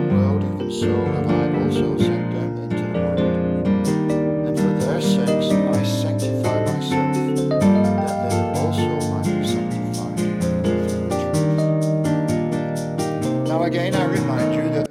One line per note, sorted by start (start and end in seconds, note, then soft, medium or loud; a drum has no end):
0.00 0.14 D3 soft
0.00 0.54 F3 medium
0.00 0.14 F#3 soft
0.00 0.55 A#3 medium
0.00 0.14 C4 soft
0.00 0.55 D4 medium
0.00 0.14 A#4 medium
0.00 0.14 C5 medium
0.10 1.02 G2 medium
0.60 0.81 A#3 soft
0.60 0.82 F4 soft
0.60 0.82 G4 soft
0.60 0.82 A#4 medium
0.81 1.13 G2 soft
0.81 1.13 F3 soft
0.81 1.25 F3 medium
0.81 1.48 A3 soft
0.81 1.13 A#3 soft
0.81 1.26 A#3 medium
0.81 1.25 D4 medium
0.81 1.48 A4 medium
1.06 1.97 D3 medium
1.29 1.95 F3 medium
1.29 1.95 A#3 medium
1.29 1.96 D4 medium
1.54 1.76 G3 soft
1.54 1.75 A#3 soft
1.54 1.76 D4 soft
1.54 1.75 G4 medium
1.76 1.98 A#3 soft
1.76 1.98 F4 medium
1.76 1.98 G4 soft
1.76 1.98 A#4 medium
1.98 3.82 A#2 soft
1.98 2.91 A#2 medium
1.98 2.46 F3 medium
1.98 3.82 G#3 soft
1.98 2.46 G#3 medium
1.98 2.94 D4 soft
1.98 2.46 D4 medium
2.70 3.13 F3 medium
2.70 3.13 G#3 medium
2.70 3.13 D4 medium
2.94 3.85 F2 medium
2.94 3.17 D4 soft
2.94 3.17 G#4 soft
2.94 3.16 A#4 soft
2.94 3.16 D5 medium
3.17 3.60 F3 medium
3.17 3.60 G#3 medium
3.17 3.83 C4 soft
3.17 3.60 D4 medium
3.17 3.83 C5 medium
3.65 4.54 G3 medium
3.65 4.54 A#3 medium
3.65 4.54 D4 medium
3.85 4.78 D#3 medium
3.85 4.10 A#3 soft
3.85 4.10 D#4 soft
3.85 4.09 G4 soft
3.85 4.09 A#4 medium
3.85 shaker medium
4.09 4.33 D4 medium
4.09 4.33 G4 medium
4.09 4.33 A#4 soft
4.09 4.32 D5 medium
4.09 shaker soft
4.56 5.70 D#3 soft
4.56 5.00 G3 medium
4.56 5.70 G3 soft
4.56 5.00 A#3 medium
4.56 5.50 D4 soft
4.56 5.00 D4 medium
4.56 shaker medium
4.80 5.71 A#2 medium
4.80 shaker medium
5.03 5.46 G3 medium
5.03 5.46 A#3 medium
5.03 5.47 D4 medium
5.03 shaker soft
5.27 5.50 D#4 medium
5.27 5.50 G4 medium
5.27 5.50 A#4 medium
5.27 5.50 D#5 medium
5.27 shaker medium
5.50 6.40 G3 medium
5.50 6.41 C4 medium
5.50 6.17 D4 medium
5.50 6.41 D#4 medium
5.50 6.17 D5 medium
5.50 shaker medium
5.72 6.64 A2 medium
5.72 6.63 A2 soft
5.72 6.63 G3 soft
5.72 6.21 C4 soft
5.72 shaker medium
5.97 shaker soft
6.19 6.44 C4 soft
6.19 6.44 G4 soft
6.19 6.44 A4 soft
6.19 6.44 C5 medium
6.19 shaker medium
6.43 6.87 C4 medium
6.43 6.59 D#4 soft
6.43 6.87 F#4 medium
6.43 6.87 A4 medium
6.43 6.59 A4 soft
6.43 6.59 C5 medium
6.43 6.58 D#5 medium
6.43 shaker medium
6.66 7.58 D3 medium
6.66 7.34 D3 soft
6.66 7.34 F#3 soft
6.66 7.34 C4 soft
6.66 shaker medium
6.90 7.57 C4 medium
6.90 7.58 F#4 medium
6.90 7.58 A4 medium
6.90 shaker soft
7.14 7.26 F#4 medium
7.14 shaker medium
7.28 7.39 A4 medium
7.36 7.49 C5 medium
7.36 shaker medium
7.51 7.62 D#5 medium
7.60 8.30 G2 soft
7.60 8.31 F3 soft
7.60 8.52 G3 medium
7.60 8.07 A#3 medium
7.60 8.31 A#3 soft
7.60 8.08 F4 soft
7.60 8.08 A4 medium
7.60 7.74 D5 medium
7.60 shaker medium
7.75 7.86 D#5 medium
7.84 7.96 F5 medium
7.84 shaker soft
7.98 8.08 G5 medium
8.07 8.75 F5 medium
8.07 shaker medium
8.30 8.53 G2 soft
8.30 8.53 F3 soft
8.30 8.74 A#3 medium
8.30 8.53 A#3 soft
8.30 8.74 F4 medium
8.30 8.74 A4 medium
8.30 shaker medium
8.53 9.45 D3 medium
8.53 shaker medium
8.77 9.21 A#3 medium
8.77 9.21 F4 medium
8.77 9.21 A4 medium
8.77 shaker soft
9.01 shaker medium
9.23 10.15 F3 medium
9.23 10.15 G#3 medium
9.23 10.15 D4 medium
9.23 shaker medium
9.47 10.39 A#2 medium
9.47 shaker medium
9.70 10.02 A#2 soft
9.70 10.03 G#3 soft
9.70 10.03 D4 soft
9.70 shaker soft
9.94 shaker medium
10.17 10.61 F3 medium
10.17 10.61 G#3 medium
10.17 10.61 D4 medium
10.17 shaker medium
10.40 11.32 F2 medium
10.40 10.65 C5 medium
10.40 shaker medium
10.64 11.08 F3 medium
10.64 11.08 G#3 medium
10.64 11.08 D4 medium
10.64 11.09 A#4 medium
10.64 shaker soft
10.88 shaker medium
11.10 12.01 A#3 medium
11.10 12.01 D4 medium
11.10 12.01 G4 medium
11.10 11.55 D5 medium
11.10 shaker medium
11.33 11.65 D#3 soft
11.33 12.26 D#3 medium
11.33 11.66 G3 soft
11.33 11.66 D4 soft
11.33 shaker medium
11.58 12.02 D#5 medium
11.58 shaker soft
11.82 shaker medium
12.04 12.48 A#3 medium
12.04 12.48 D4 medium
12.04 12.48 G4 medium
12.04 12.28 A#4 medium
12.04 shaker medium
12.28 13.20 A#2 medium
12.28 shaker medium
12.52 12.95 A#3 medium
12.52 12.95 D4 medium
12.52 12.96 G4 medium
12.52 shaker soft
12.76 shaker medium
12.98 13.88 A#3 medium
12.98 13.89 D#4 medium
12.98 13.89 G4 medium
12.98 shaker medium
13.21 14.13 C3 medium
13.21 13.53 C3 soft
13.21 13.54 A#3 soft
13.21 13.54 D#4 soft
13.21 shaker medium
13.25 13.47 C5 medium
13.46 13.89 A#4 medium
13.46 shaker soft
13.92 14.36 D#3 medium
13.92 14.36 A3 medium
13.92 14.36 C#4 medium
13.92 14.36 C#5 medium
13.92 shaker medium
14.14 14.81 B2 soft
14.14 14.86 B2 medium
14.14 14.82 A3 soft
14.14 14.82 D#4 soft
14.14 shaker medium
14.38 14.83 D#3 medium
14.38 14.83 A3 medium
14.38 14.83 C#4 medium
14.38 14.82 D#5 medium
14.38 shaker soft